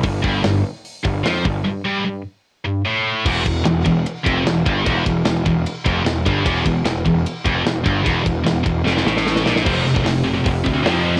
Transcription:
<<
  \new Staff \with { instrumentName = "Distorted electric guitar" } { \clef bass \time 4/4 \key e \phrygian \tempo 4 = 150 g,8 g,8 g,8 r4 g,8 f8 g,8 | g,8 g,8 g,8 r4 g,8 a,4 | e,8 e,8 e,8 e,8 r8 f,8 e,8 g,8 | e,8 e,8 e,8 e,8 r8 f,8 e,8 g,8 |
e,8 e,8 e,8 e,8 r8 f,8 e,8 g,8 | e,8 e,8 e,8 e,8 f,8 a,4 ais,8 | <f, c f>8 <f, c>16 <f, c>16 <f, c>8 <f, c>16 <f, c>16 <f, c>8 <f, c>16 <f, c>16 <f, c f>8 <f, c f>16 <f, c>16 | }
  \new Staff \with { instrumentName = "Picked electric bass" } { \clef bass \time 4/4 \key e \phrygian g,,8 g,,8 g,,8 r4 g,,8 f,8 g,,8 | r1 | e,,8 e,,8 e,,8 e,,8 r8 f,,8 e,,8 g,,8 | e,,8 e,,8 e,,8 e,,8 r8 f,,8 e,,8 g,,8 |
e,,8 e,,8 e,,8 e,,8 r8 f,,8 e,,8 g,,8 | e,,8 e,,8 e,,8 e,,8 f,,8 a,,4 ais,,8 | f,,8 f,,8 f,,4 f,,8 d,8 f,4 | }
  \new DrumStaff \with { instrumentName = "Drums" } \drummode { \time 4/4 <hho bd>8 bd8 <hho sn>4 hho8 bd8 <hho sn>8 bd8 | r4 r4 r4 r4 | <cymc bd>8 <bd cymr>8 <cymr sn>8 <bd cymr>8 cymr8 <bd cymr>8 <cymr sn>8 <bd cymr>8 | <bd cymr>8 <bd cymr>8 <cymr sn>8 <bd cymr>8 cymr8 <bd cymr>8 <cymr sn>8 <bd cymr>8 |
<bd cymr>8 <bd cymr>8 <cymr sn>8 <bd cymr>8 cymr8 <bd cymr>8 <cymr sn>8 <bd cymr>8 | <bd cymr>8 <bd cymr>8 <cymr sn>8 <bd cymr>8 sn16 sn16 sn16 sn16 sn16 sn16 sn16 sn16 | <cymc bd>8 sn16 bd16 <hho sn>4 <hho bd>8 bd8 <hho sn>8. sn16 | }
>>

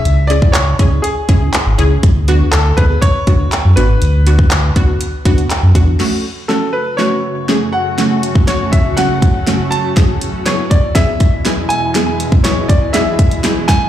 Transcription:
<<
  \new Staff \with { instrumentName = "Grand piano" } { \time 4/4 \key fis \minor \tempo 4 = 121 e''8 d''8 cis''4 gis'4. r8 | r4 a'8 b'8 cis''4. b'8~ | b'2. r4 | r4 a'8 b'8 cis''4. fis''8 |
r4 cis''8 e''8 fis''4. a''8 | r4 cis''8 d''8 e''4. gis''8 | r4 cis''8 d''8 e''4. gis''8 | }
  \new Staff \with { instrumentName = "Synth stab" } { \time 4/4 \key fis \minor r8 <cis' e' gis'>8 r8 <cis' e' gis'>8 r8 <cis' e' gis'>8 r8 <cis' e' gis'>8 | r8 <b d' fis'>8 r8 <b d' gis'>8 r8 <b d' fis'>8 r8 <b d' fis'>8 | r8 <b d' fis'>8 r8 <b d' fis'>8 r8 <b d' fis'>8 r8 <b d' fis'>8 | <a cis' fis'>8 r8 <a cis' fis'>8 r8 <a cis' fis'>8 r8 <a cis' gis'>8 r8 |
<a cis' fis'>8 r8 <a cis' fis'>8 r8 <a cis' fis'>8 r8 <a cis' fis'>8 r8 | <b e' gis'>8 r8 <b e' gis'>8 r8 <b e' gis'>8 r8 <b e' gis'>8 r8 | <b e' gis'>8 r8 <b e' gis'>8 r8 <b e' gis'>8 r8 <b e' gis'>8 r8 | }
  \new Staff \with { instrumentName = "Ambient pad" } { \clef bass \time 4/4 \key fis \minor r1 | r1 | r1 | <fis, cis a fis'>1~ |
<fis, cis a fis'>1 | <e, b, gis e'>1~ | <e, b, gis e'>1 | }
  \new Staff \with { instrumentName = "Sub bass" } { \clef bass \time 4/4 \key fis \minor cis,4 cis,8 cis,8 r8 cis,8 r16 gis,,16 cis,8 | d,4 d,8 d,8 r8 d,8 r16 fis,16 gis,,8 | d,4 d,8 d,8 r8 d,8 r16 fis,16 e,8 | r1 |
r1 | r1 | r1 | }
  \new DrumStaff \with { instrumentName = "Drums" } \drummode { \time 4/4 hh8 hh16 bd16 <hc hh>8 <hh bd>8 hh8 <hh bd>8 <hc hh>8 hh8 | <hh bd>8 hh8 <hc hh>8 <hh bd>8 <hh bd>8 <hh bd>8 <hc hh>8 hh8 | hh8 hh16 bd16 <hc hh>8 <hh bd>8 hh8 <hh bd>16 hh16 <hc hh>8 <hh bd>8 | <cymc sn>4 sn4 sn4 sn4 |
<hh sn>8 hh16 bd16 <hh sn>8 <hh bd>8 <hh sn>8 <hh bd>8 <hh sn>8 hh8 | <hh bd sn>8 hh8 <hh sn>8 <hh bd>8 <hh bd sn>8 <hh bd>8 <hh sn>8 hh8 | <hh sn>8 hh16 bd16 <hh sn>8 <hh bd>8 <hh sn>8 <hh bd>16 hh16 <hh sn>8 <hh bd sn>8 | }
>>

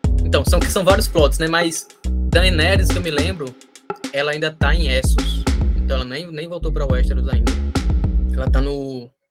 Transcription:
<<
  \new Staff \with { instrumentName = "Sub bass" } { \clef bass \time 4/4 \key b \minor \tempo 4 = 105 e,8. d,8 r16 e,16 r4. r16 b,,8 | e,8. fis,8 r16 e,16 r2 r16 | b,,8. a,,8. cis,8 b,,8 r4 fis,,8 | b,,8. cis,8. b,,8 b,,8. a,,16 r4 | }
  \new DrumStaff \with { instrumentName = "Drums" } \drummode { \time 4/4 <hh bd>16 hh16 hh16 bd16 <hh ss sn>16 hh16 <hh bd ss sn>8 <hh bd>16 hh16 hh16 ss16 hh16 hh16 hh8 | <hh bd>8 hh16 bd16 <hh ss sn>16 hh16 <hh ss sn>8 hh16 hh16 hh16 ss16 <hh sn>8 hh8 | bd8. bd16 <ss sn>8 <bd ss sn>16 bd16 r4 r4 | bd8. bd16 <ss sn>8 <bd ss sn>16 bd16 bd8. bd16 r4 | }
>>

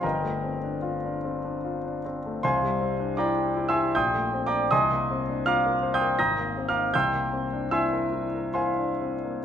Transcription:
\new Staff \with { instrumentName = "Grand piano" } { \time 3/4 \key c \minor \tempo 4 = 78 << { <bes' ees'' g'' bes''>2~ <bes' ees'' g'' bes''>8 r8 | <c'' f'' aes'' c'''>4 \tuplet 3/2 { <d'' g'' bes'' d'''>4 <e'' aes'' c''' e'''>8 <g'' c''' ees''' g'''>4 <d'' g'' bes'' d'''>8 } | <ees'' aes'' c''' ees'''>4 \tuplet 3/2 { <f'' bes'' d''' f'''>4 <g'' c''' ees''' g'''>8 <bes'' ees''' g''' bes'''>4 <f'' bes'' d''' f'''>8 } | <g'' c''' e''' g'''>4 <e'' aes'' c''' e'''>4 <c'' f'' aes'' c'''>4 | } \\ { g,,16 a16 c'16 d'16 f'16 d'16 c'16 d'16 f'16 d'16 c'16 a16 | c,16 g16 c'16 d'16 e'16 g'16 e'16 g'16 bes,,16 a16 c'16 d'16 | c,16 bes16 c'16 d'16 f'16 bes'16 c''16 bes'16 aes,,16 bes16 c'16 ees'16 | c,16 bes16 c'16 d'16 e'16 bes'16 e'16 bes'16 e'16 d'16 c'16 bes16 | } >> }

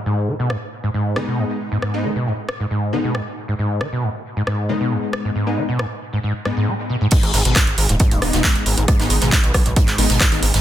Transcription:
<<
  \new Staff \with { instrumentName = "Synth stab" } { \time 4/4 \key gis \minor \tempo 4 = 136 r2 r8 <gis b dis'>4.~ | <gis b dis'>16 <gis b dis'>8 r4. r16 <gis b dis'>8 r4 | r2 r8 <gis b dis'>4.~ | <gis b dis'>16 <gis b dis'>8 r4. r16 <gis b dis'>8 r4 |
r2 r8 <gis b dis'>4.~ | <gis b dis'>16 <gis b dis'>8 r4. r16 <gis b dis'>16 r8 <gis b dis'>16 r8 | }
  \new Staff \with { instrumentName = "Acid bass" } { \clef bass \time 4/4 \key gis \minor gis,8 dis16 b,16 gis,16 r8 gis,16 gis,8 dis16 b,16 gis,16 r8 gis,16 | gis,8 dis16 b,16 gis,16 r8 gis,16 gis,8 dis16 b,16 gis,16 r8 gis,16 | gis,8 dis16 b,16 gis,16 r8 gis,16 gis,8 dis16 b,16 gis,16 r8 gis,16 | gis,8 dis16 b,16 gis,16 r8 gis,16 gis,16 r16 gis,16 gis,16 gis16 r16 b,16 gis,16 |
gis,8 dis16 b,16 gis,16 r8 gis,16 gis,8 dis16 b,16 gis,16 r8 gis,16 | gis,8 dis16 b,16 gis,16 r8 gis,16 gis,8 dis16 b,16 gis,16 r8 gis,16 | }
  \new Staff \with { instrumentName = "Analog synth bass" } { \clef bass \time 4/4 \key gis \minor r1 | r1 | r1 | r1 |
r16 gis,,16 gis,,16 gis,,16 r16 gis,,16 gis,,16 dis,,16 r16 dis,,16 dis,,16 dis,,16 r16 gis,,16 gis,,16 gis,,16 | r16 gis,,16 gis,,16 gis,,16 r16 b,,16 b,,16 b,,16 r16 gis,,16 gis,,16 gis,,16 r16 gis,,16 gis,,16 gis,,16 | }
  \new DrumStaff \with { instrumentName = "Drums" } \drummode { \time 4/4 r4 ss4 r8 ss8 r4 | ss4 r8 ss8 r4 ss4 | r8 ss8 r4 ss4 r8 ss8 | r4 ss4 r8 ss8 r4 |
<cymc hh bd>16 hh16 <hh hho sn>16 hh16 <hc hh bd ss sn>16 hh16 <hh hho>16 hh16 <hh bd>16 hh16 <hh hho ss>16 <hh sn>16 <hc hh bd sn>16 hh16 <hh hho>16 hh16 | <hh bd ss>16 <hh sn>16 <hh hho>16 <hh sn>16 <hc hh bd sn>16 hh16 <hh hho bd ss>16 hh16 <hh bd>16 <hc hh>16 hho16 <hh sn>16 <hc hh bd ss sn>16 <hh sn>16 <hh hho>16 <hh sn>16 | }
>>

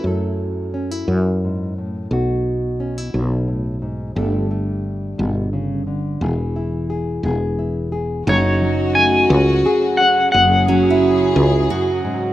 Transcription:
<<
  \new Staff \with { instrumentName = "Clean electric guitar" } { \time 6/8 \key e \major \tempo 4. = 58 r2. | r2. | r2. | r2. |
cis''4 gis''4. fis''8 | fis''2~ fis''8 r8 | }
  \new Staff \with { instrumentName = "Steel-string acoustic guitar" } { \time 6/8 \key e \major r2. | r2. | r2. | r2. |
dis'4. r4. | r8 cis'16 e'4~ e'16 fis'4 | }
  \new Staff \with { instrumentName = "String section" } { \time 6/8 \key e \major << { r2. | r2. | r2. | r2. |
fis'2. | gis'2. | } \\ { r2. | r2. | r2. | r2. |
<cis fis>2.~ | <cis fis>2. | } >> }
  \new Staff \with { instrumentName = "Nylon-string guitar" } { \time 6/8 \key e \major << { <fis a e' a'>4 cis'16 e'4.~ e'16 | fis'4 cis'16 e'4.~ e'16 | <g a d' a'>8 a2~ a8 | gis'8 e'8 gis'8 gis'8 e'8 gis'8 |
r4 a8 cis'8 gis'8 cis'8~ | cis'2. | } \\ { fis,4. fis,8 gis,8 a,8 | b,4. b,8 a,8 gis,8 | g,4. b,8 cis8 d8 | e4. b4. |
fis,8 fis2~ fis8 | fis,8 fis4. fis,8 gis,8 | } >> }
  \new Staff \with { instrumentName = "Fretless electric bass" } { \clef bass \time 6/8 \key e \major fis,4. fis,4. | b,,4. b,,4. | g,,4. g,,4. | e,,4. e,,4. |
fis,,4. cis,8 r4 | fis,,4. cis,8 r4 | }
>>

